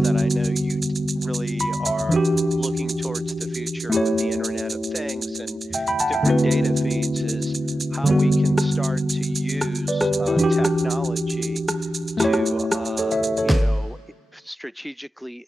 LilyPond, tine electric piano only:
\new Staff \with { instrumentName = "Tine electric piano" } { \time 4/4 \key a \dorian \tempo 4 = 116 << { r2. b''8 e''8 | r1 | r2. <e'' g''>16 <g'' b''>16 <fis'' a''>16 <e'' g''>16~ | <e'' g''>16 r2. r8. |
r2. <b' d''>16 <g' b'>8 <e' g'>16~ | <e' g'>16 r2. r8. | r4 <a' cis''>16 <cis'' e''>8 <a' cis''>8 r4. r16 | } \\ { <d g b fis'>2.~ <d g b fis'>8 r8 | <e d' fis' g'>2.~ <e d' fis' g'>8 <a e' g' cis''>8~ | <a e' g' cis''>2. r4 | <d a c' e' fis' b'>2.~ <d a c' e' fis' b'>8 <d g b fis'>8~ |
<d g b fis'>2.~ <d g b fis'>8 r8 | <e d' fis' g'>2.~ <e d' fis' g'>8 <a e' g' cis''>8~ | <a e' g' cis''>2 r2 | } >> }